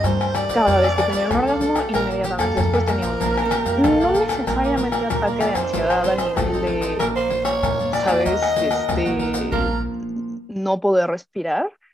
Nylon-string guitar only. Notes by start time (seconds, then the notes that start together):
Already playing: D#4 G4 D5
0.05 G3
0.35 D#4 G4 D5
0.68 F3 C4 D4 A4
1.13 C4 D4 A4
1.31 C3
1.48 C4 D4 A4
1.94 A#2 A#3 D4 F4
2.39 A#3 D4 F4
2.58 F3
2.88 A#3 D4 F4
3.21 A#2 A#3 D4 F4
3.66 A#3 D4 F4
3.84 F3
4.01 A#3 D4 F4
4.47 A#2 A#3 D4 F4
4.77 A#3 D4 F4
5.11 F3
5.27 A#3 D4 F4
5.55 F3 C4 D#4
5.74 A2
6.04 F3 C4 D#4
6.37 A2
6.53 F3 C4 D#4
7.00 A#2 F3 A#3 D4
7.30 F3 A#3 D4
7.63 F2
7.79 F3 A#3 D4
8.07 A#3 D#4 F#4
8.26 D#3
8.56 A#3 D#4 F#4
8.89 A#2
9.05 A#3 D#4 F#4
9.51 A#2 F3 A#3 D4